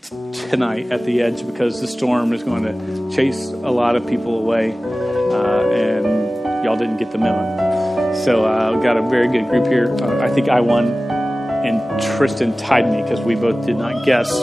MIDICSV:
0, 0, Header, 1, 2, 480
1, 0, Start_track
1, 0, Tempo, 791557
1, 69, Time_signature, 3, 2, 24, 8
1, 3907, Tempo, 771208
1, 6307, Tempo, 802139
1, 8773, End_track
2, 0, Start_track
2, 0, Title_t, "Grand piano"
2, 0, Program_c, 0, 0
2, 68, Note_on_c, 0, 47, 35
2, 199, Control_c, 0, 64, 127
2, 320, Note_on_c, 0, 54, 29
2, 562, Note_on_c, 0, 57, 32
2, 802, Note_on_c, 0, 62, 30
2, 1032, Note_off_c, 0, 57, 0
2, 1041, Note_on_c, 0, 57, 33
2, 1254, Note_off_c, 0, 54, 0
2, 1270, Note_off_c, 0, 62, 0
2, 1279, Note_on_c, 0, 62, 35
2, 1484, Note_off_c, 0, 47, 0
2, 1511, Note_on_c, 0, 42, 43
2, 1740, Note_on_c, 0, 54, 34
2, 1956, Note_off_c, 0, 57, 0
2, 1977, Note_on_c, 0, 57, 36
2, 2193, Note_off_c, 0, 62, 0
2, 2217, Note_on_c, 0, 62, 36
2, 2444, Note_off_c, 0, 57, 0
2, 2453, Note_on_c, 0, 57, 38
2, 2669, Note_off_c, 0, 54, 0
2, 2688, Note_off_c, 0, 62, 0
2, 2697, Note_on_c, 0, 62, 36
2, 2917, Note_off_c, 0, 42, 0
2, 2926, Note_off_c, 0, 57, 0
2, 2930, Note_on_c, 0, 71, 52
2, 2934, Note_off_c, 0, 62, 0
2, 2941, Note_on_c, 0, 47, 45
2, 2948, Control_c, 0, 64, 0
2, 2982, Note_on_c, 0, 73, 52
2, 2985, Note_off_c, 0, 71, 0
2, 3035, Note_on_c, 0, 71, 55
2, 3036, Note_off_c, 0, 73, 0
2, 3050, Control_c, 0, 64, 127
2, 3083, Note_on_c, 0, 73, 51
2, 3087, Note_off_c, 0, 71, 0
2, 3125, Note_on_c, 0, 71, 59
2, 3136, Note_off_c, 0, 73, 0
2, 3188, Note_on_c, 0, 54, 34
2, 3298, Note_on_c, 0, 73, 64
2, 3307, Note_off_c, 0, 71, 0
2, 3348, Note_off_c, 0, 73, 0
2, 3348, Note_on_c, 0, 71, 55
2, 3392, Note_off_c, 0, 71, 0
2, 3394, Note_on_c, 0, 73, 67
2, 3431, Note_on_c, 0, 62, 37
2, 3664, Note_on_c, 0, 74, 65
2, 3671, Note_on_c, 0, 66, 36
2, 3679, Note_off_c, 0, 73, 0
2, 3898, Note_off_c, 0, 62, 0
2, 3908, Note_on_c, 0, 62, 43
2, 3911, Note_on_c, 0, 78, 68
2, 3913, Note_off_c, 0, 74, 0
2, 4127, Note_off_c, 0, 54, 0
2, 4366, Note_off_c, 0, 47, 0
2, 4367, Note_off_c, 0, 78, 0
2, 4388, Note_on_c, 0, 78, 70
2, 4391, Note_on_c, 0, 42, 47
2, 4397, Note_on_c, 0, 74, 52
2, 4604, Note_off_c, 0, 66, 0
2, 4617, Note_on_c, 0, 76, 77
2, 4631, Note_on_c, 0, 54, 41
2, 4634, Note_off_c, 0, 78, 0
2, 4839, Note_off_c, 0, 62, 0
2, 4842, Note_off_c, 0, 76, 0
2, 4849, Note_off_c, 0, 74, 0
2, 4858, Note_on_c, 0, 74, 73
2, 4861, Note_on_c, 0, 62, 43
2, 5099, Note_on_c, 0, 66, 42
2, 5329, Note_on_c, 0, 69, 66
2, 5333, Note_off_c, 0, 62, 0
2, 5342, Note_on_c, 0, 62, 42
2, 5352, Note_off_c, 0, 74, 0
2, 5559, Note_off_c, 0, 54, 0
2, 5672, Note_off_c, 0, 69, 0
2, 5798, Note_off_c, 0, 42, 0
2, 5800, Note_off_c, 0, 66, 0
2, 5807, Note_on_c, 0, 71, 70
2, 5809, Note_off_c, 0, 62, 0
2, 5819, Note_on_c, 0, 64, 50
2, 5823, Note_on_c, 0, 49, 54
2, 5831, Control_c, 0, 64, 0
2, 5934, Control_c, 0, 64, 127
2, 6065, Note_on_c, 0, 56, 45
2, 6154, Note_off_c, 0, 71, 0
2, 6172, Note_on_c, 0, 73, 75
2, 6304, Note_off_c, 0, 49, 0
2, 6313, Note_on_c, 0, 49, 49
2, 6521, Note_off_c, 0, 64, 0
2, 6538, Note_off_c, 0, 56, 0
2, 6540, Note_on_c, 0, 74, 68
2, 6547, Note_on_c, 0, 56, 47
2, 6550, Note_off_c, 0, 73, 0
2, 6782, Note_off_c, 0, 49, 0
2, 6784, Note_on_c, 0, 78, 75
2, 6791, Note_off_c, 0, 74, 0
2, 6791, Note_on_c, 0, 49, 45
2, 7019, Note_on_c, 0, 76, 68
2, 7034, Note_off_c, 0, 78, 0
2, 7262, Note_on_c, 0, 73, 68
2, 7266, Note_on_c, 0, 64, 46
2, 7270, Note_off_c, 0, 76, 0
2, 7271, Note_on_c, 0, 44, 50
2, 7482, Note_off_c, 0, 56, 0
2, 7508, Note_on_c, 0, 56, 38
2, 7718, Note_off_c, 0, 73, 0
2, 7723, Note_off_c, 0, 49, 0
2, 7739, Note_on_c, 0, 76, 57
2, 7743, Note_on_c, 0, 49, 41
2, 7747, Note_on_c, 0, 71, 43
2, 7961, Note_off_c, 0, 64, 0
2, 7978, Note_off_c, 0, 56, 0
2, 7987, Note_on_c, 0, 56, 37
2, 8219, Note_off_c, 0, 49, 0
2, 8228, Note_on_c, 0, 49, 39
2, 8441, Note_off_c, 0, 76, 0
2, 8445, Note_off_c, 0, 71, 0
2, 8687, Note_off_c, 0, 44, 0
2, 8689, Note_off_c, 0, 56, 0
2, 8695, Note_off_c, 0, 49, 0
2, 8701, Note_on_c, 0, 71, 62
2, 8708, Note_on_c, 0, 50, 47
2, 8711, Note_on_c, 0, 66, 43
2, 8717, Control_c, 0, 64, 0
2, 8773, Note_off_c, 0, 50, 0
2, 8773, Note_off_c, 0, 66, 0
2, 8773, Note_off_c, 0, 71, 0
2, 8773, End_track
0, 0, End_of_file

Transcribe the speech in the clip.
tonight at the edge because the storm is going to chase a lot of people away, uh, and y'all didn't get the memo. So I uh, got a very good group here. Uh, I think I won, and Tristan tied me because we both did not guess.